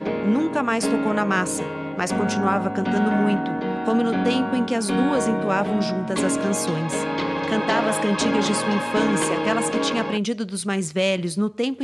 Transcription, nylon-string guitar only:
\new Staff \with { instrumentName = "Nylon-string guitar" } { \clef bass \time 4/4 \key bes \minor \tempo 4 = 118 << { <ees aes des'>4 r8 <ees aes des'>4. <ees aes des'>8 r8 | <ges bes des'>4. <ges bes des'>4. <ges bes des'>4 | <ges bes des'>4 r8 <ges bes des'>4. <a ees' ges'>8 r8 | <ees aes des'>4 r8 <ees aes des'>4. <ees aes des'>4 |
<ees aes des'>4 r8 <ees aes des'>4. <ees aes des'>8 r8 | } \\ { bes,2 f,2 | aes,2 ees2 | aes,2 ees4 r4 | bes,2 f,2 |
bes,2 f,2 | } >> }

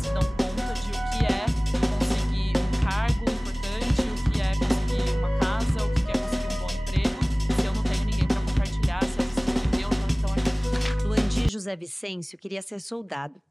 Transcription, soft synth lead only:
\new Staff \with { instrumentName = "Soft synth lead" } { \time 4/4 \key gis \minor \tempo 4 = 167 cis''8 r4 fis''16 fis''16 r8 fis''4. | r1 | r1 | r4. b'8 b'8 cis''8. r8. |
b'16 b'16 r16 dis''4. r4. r16 | r1 | r1 | r4. b'8 b'8 r4. | }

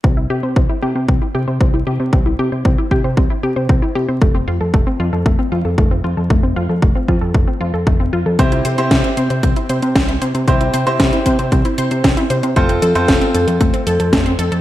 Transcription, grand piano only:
\new Staff \with { instrumentName = "Grand piano" } { \time 4/4 \key c \major \tempo 4 = 115 r1 | r1 | r1 | r1 |
<c' e' g' c''>8. <c' e' g' c''>2.~ <c' e' g' c''>16 | <c' e' g' c''>8. <c' e' g' c''>2.~ <c' e' g' c''>16 | <c' f' a' c''>8. <c' f' a' c''>2.~ <c' f' a' c''>16 | }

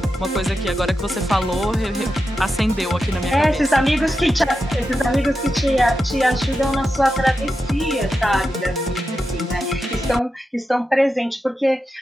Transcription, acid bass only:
\new Staff \with { instrumentName = "Acid bass" } { \clef bass \time 4/4 \key f \major \tempo 4 = 141 f16 r16 c'16 f16 f16 a16 ges'16 r16 f16 ges16 c'16 f16 a16 ges16 c'16 r16 | f16 r16 c'16 f16 f16 a16 ges'16 r16 f16 ges16 c'16 f16 a16 ges16 c'16 r16 | f16 r8 f16 f16 a16 ges'16 r16 f16 ges16 c'16 f16 a16 ges16 c'16 c'16 | f16 r8 f16 f16 a16 ges'16 r16 f16 ges16 c'16 f16 a16 ges16 c'16 c'16 |
f16 r8 f16 f16 a16 ges'16 r16 f16 ges16 c'16 f16 a16 ges16 c'16 c'16 | f16 r8 f16 f16 a16 ges'16 r16 f16 ges16 c'16 f16 a16 ges16 c'16 c'16 | }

